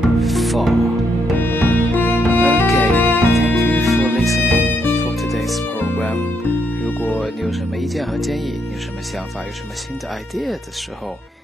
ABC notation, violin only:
X:1
M:5/8
L:1/8
Q:1/4=93
K:Bb
V:1 name="Violin"
z4 E- | E F F G F | E3 e2 | d c d c2 |
B4 z | B4- B- | B4- B |]